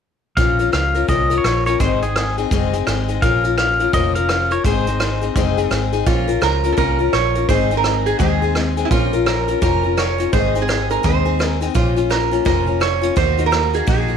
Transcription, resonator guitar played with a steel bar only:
6.07 6.43 F4 medium
6.43 6.74 A#4 medium
6.72 6.77 A4 medium
6.78 7.14 A#4 loud
7.13 7.48 C#5 medium
7.49 7.76 C5 medium
7.77 8.07 A#4 medium
8.06 8.18 G#4 medium
8.19 8.73 G#4 medium
8.85 8.90 E4 medium
8.91 9.28 F4 medium
9.26 9.61 A#4 medium
9.62 9.99 A#4 medium
9.97 10.32 C#5 medium
10.33 10.63 C5 medium
10.62 10.88 G#4 medium
10.91 11.03 A#4 medium
11.05 11.47 C5 medium
11.47 11.58 A#4 medium
11.75 12.12 F4 medium
12.10 12.45 A#4 medium
12.46 12.83 A#4 medium
12.81 13.17 C#5 medium
13.17 13.44 C5 medium
13.46 13.76 A#4 medium
13.74 13.87 G#4 medium
13.88 14.16 G#4 medium

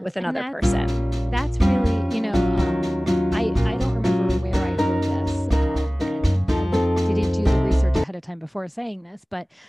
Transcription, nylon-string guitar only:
0.62 1.58 A#2 soft
0.62 1.28 G3 soft
0.62 1.28 C#4 soft
0.62 1.28 F4 soft
1.60 2.55 F3 medium
1.60 2.30 G3 soft
1.60 2.30 C#4 soft
1.60 2.30 F4 soft
2.33 3.03 F#3 soft
2.33 3.03 C#4 medium
2.33 3.03 F4 medium
2.57 3.53 D#3 soft
3.07 4.01 F#3 soft
3.07 4.01 C#4 soft
3.07 4.01 F4 medium
3.56 4.51 A#2 soft
4.04 4.36 F#3 soft
4.04 4.36 C#4 soft
4.04 4.36 F4 medium
4.53 5.48 F#3 soft
4.53 4.74 C#4 soft
4.53 4.74 D#4 soft
4.53 4.74 A#4 soft
4.78 5.47 C#4 medium
4.78 5.47 D#4 medium
4.78 5.47 A#4 medium
5.52 6.47 C#3 medium
5.52 5.83 C#4 soft
5.52 5.83 D#4 soft
5.52 5.83 A#4 medium
6.00 6.33 C#4 soft
6.00 6.33 D#4 medium
6.00 6.33 A#4 medium
6.48 7.44 F3 soft
6.48 6.63 C4 soft
6.48 6.63 D#4 soft
6.48 6.63 A4 soft
6.72 7.42 C4 medium
6.72 7.42 D#4 medium
6.72 7.42 A4 medium
7.45 8.04 C3 medium
7.45 7.77 C4 soft
7.45 7.78 D#4 soft
7.45 7.78 A4 soft
7.94 8.04 C4 soft
7.94 8.04 D#4 soft
7.94 8.04 A4 medium

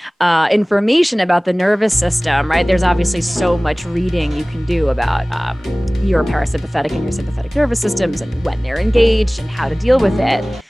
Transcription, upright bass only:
1.92 2.41 A#1 medium
2.54 3.03 A#1 medium
3.16 3.65 A#1 medium
3.79 4.27 A#1 medium
4.41 4.90 A#1 medium
5.03 5.51 A#1 medium
5.66 6.14 A#1 medium
6.27 6.76 A#1 medium
6.90 7.38 A#1 medium
7.51 8.00 A#1 medium
8.14 8.63 A#1 medium
8.76 9.25 A#1 medium
9.38 9.86 A#1 medium
10.00 10.48 A#1 medium

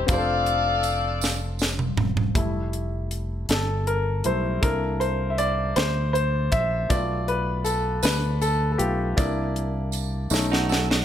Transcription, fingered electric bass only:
0.09 1.94 F1 loud
1.97 2.32 E1 medium
2.35 3.45 F1 medium
3.49 4.21 G1 medium
4.25 4.60 B1 medium
4.63 5.73 C2 loud
5.77 6.49 D2 medium
6.53 6.87 A#1 medium
6.90 8.00 B1 loud
8.03 8.76 D2 medium
8.80 9.15 B1 loud
9.18 10.28 C2 loud
10.31 11.03 B1 loud

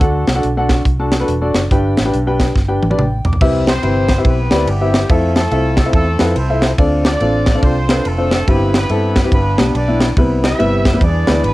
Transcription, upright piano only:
0.00 0.66 D3 medium
0.00 0.23 D4 medium
0.00 0.23 F#4 medium
0.00 0.23 A4 medium
0.00 0.24 F#5 medium
0.00 0.26 E6 medium
0.35 0.45 D4 medium
0.35 0.45 F#4 medium
0.35 0.45 A4 medium
0.35 0.45 F#5 medium
0.57 0.81 D4 medium
0.57 0.81 F#4 medium
0.57 0.81 A4 medium
0.57 0.81 F#5 medium
1.00 1.14 D4 medium
1.00 1.14 F#4 medium
1.00 1.14 A4 medium
1.00 1.14 A5 medium
1.20 1.31 D4 medium
1.20 1.31 F#4 medium
1.20 1.30 A4 medium
1.20 1.30 B4 medium
1.41 1.61 D4 medium
1.41 1.61 F#4 medium
1.41 1.61 A4 medium
1.41 1.61 D5 medium
1.71 2.36 G2 medium
1.71 1.94 D4 medium
1.71 1.94 G4 medium
1.71 1.94 B4 medium
1.71 1.94 G5 medium
2.05 2.15 D4 medium
2.05 2.15 G4 medium
2.05 2.15 B4 medium
2.05 2.15 G5 medium
2.27 2.50 D4 medium
2.27 2.50 G4 medium
2.27 2.51 B4 medium
2.27 2.51 G5 medium
2.68 2.83 D4 medium
2.68 2.83 G4 medium
2.68 2.83 B4 medium
2.68 2.83 G5 medium
2.90 3.00 D4 medium
2.90 3.01 G4 medium
2.90 3.00 B4 medium
2.90 3.00 D5 medium
2.98 3.23 G5 medium
3.25 3.65 D6 medium
3.41 4.06 C3 medium
3.41 3.70 C4 medium
3.41 3.70 E4 medium
3.41 3.70 G4 medium
3.41 3.70 B4 medium
3.41 3.70 E5 loud
3.82 4.06 C4 medium
3.82 4.06 E4 medium
3.82 4.06 G4 medium
3.82 4.05 B4 medium
3.82 4.06 G5 medium
4.18 4.35 C4 medium
4.18 4.35 E4 medium
4.18 4.35 G4 medium
4.18 4.35 B4 medium
4.18 4.35 E5 medium
4.52 4.66 C4 medium
4.52 4.66 E4 medium
4.52 4.66 G4 medium
4.52 4.66 B4 medium
4.52 4.66 D5 medium
4.81 5.00 C4 medium
4.81 5.00 E4 medium
4.81 5.00 G4 medium
4.81 5.00 B4 medium
4.81 5.00 E5 medium
5.09 5.38 C4 medium
5.09 5.39 E4 medium
5.09 5.39 F4 medium
5.09 5.38 A4 medium
5.09 5.39 E5 medium
5.52 5.75 C4 medium
5.52 5.75 E4 medium
5.52 5.75 F4 medium
5.52 5.75 A4 medium
5.52 5.75 E5 medium
5.85 6.04 C4 medium
5.85 6.03 E4 medium
5.85 6.04 F4 medium
5.85 6.03 A4 medium
5.85 6.04 E5 medium
6.20 6.34 C4 medium
6.20 6.34 E4 medium
6.20 6.34 F4 medium
6.20 6.34 A4 medium
6.20 6.34 B4 medium
6.50 6.69 C4 medium
6.50 6.69 E4 medium
6.50 6.69 F4 medium
6.50 6.69 A4 medium
6.50 6.69 E5 medium
6.79 7.43 D3 medium
6.79 7.08 C4 medium
6.79 7.07 D4 medium
6.79 7.07 F4 medium
6.79 7.07 A4 medium
6.79 7.08 D5 loud
7.21 7.44 C4 medium
7.21 7.44 D4 medium
7.21 7.44 F4 medium
7.21 7.44 A4 medium
7.21 7.44 D5 medium
7.55 7.73 C4 medium
7.55 7.73 D4 medium
7.55 7.73 F4 medium
7.55 7.73 A4 medium
7.55 7.73 D5 medium
7.90 8.04 C4 medium
7.90 8.04 D4 medium
7.90 8.04 F4 medium
7.90 8.04 A4 medium
7.90 8.04 B4 medium
8.18 8.37 C4 medium
8.18 8.37 D4 medium
8.18 8.37 F4 medium
8.18 8.37 A4 medium
8.18 8.37 C5 medium
8.48 9.13 G2 medium
8.48 8.77 C4 medium
8.48 8.77 E4 medium
8.48 8.77 G4 medium
8.90 9.13 C4 medium
8.90 9.13 E4 medium
8.90 9.13 A4 medium
9.24 9.32 C4 medium
9.24 9.32 E4 medium
9.24 9.32 G4 medium
9.33 9.97 G2 medium
9.59 9.73 B3 medium
9.59 9.73 D4 medium
9.59 9.73 G4 medium
9.88 10.07 B3 medium
9.88 10.07 D4 medium
9.88 10.07 E4 medium
10.18 10.82 C3 medium
10.18 10.46 G3 medium
10.18 10.46 B3 medium
10.18 10.46 C4 medium
10.18 10.46 E4 medium
10.18 10.46 B4 medium
10.59 10.82 G3 medium
10.59 10.82 B3 medium
10.59 10.82 C4 medium
10.59 10.82 E4 medium
10.59 10.82 B4 medium
10.93 11.01 G3 medium
10.93 11.01 B3 medium
10.93 11.01 C4 medium
10.93 11.01 E4 medium
10.93 11.01 B4 medium
11.01 11.54 E3 medium
11.27 11.42 G#3 medium
11.27 11.41 B3 medium
11.27 11.41 D4 medium
11.27 11.41 E4 medium
11.27 11.41 B4 medium

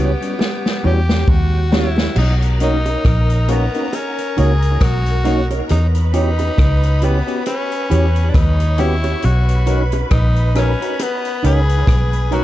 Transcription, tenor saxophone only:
0.00 0.86 B3 medium
0.87 1.32 G4 loud
1.30 1.76 F#4 loud
1.75 2.18 E4 loud
2.18 2.34 D#4 loud
2.64 3.53 D#4 loud
3.52 3.96 B3 loud
3.95 4.38 C#4 loud
4.40 4.85 G#4 loud
4.84 5.46 F#4 loud
5.71 5.87 D#4 medium
6.14 7.06 D#4 loud
7.04 7.46 B3 loud
7.47 8.31 C#4 loud
8.29 8.37 D4 medium
8.36 8.82 D#4 loud
8.80 9.26 E4 loud
9.24 9.88 F#4 loud
10.13 10.53 D#4 loud
10.58 11.04 C#4 loud
11.03 11.45 B3 loud
11.46 12.36 G#4 loud
12.35 12.44 F#4 loud

